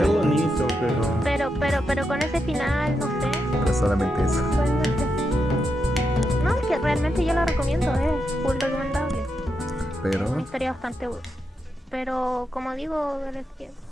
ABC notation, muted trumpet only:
X:1
M:4/4
L:1/16
Q:"Swing 16ths" 1/4=91
K:Emix
V:1 name="Muted trumpet"
G8- G2 z6 | z2 G4 F2 G4 A4 | B12 z4 | B4 d c3 B A3 G4 |
z16 |]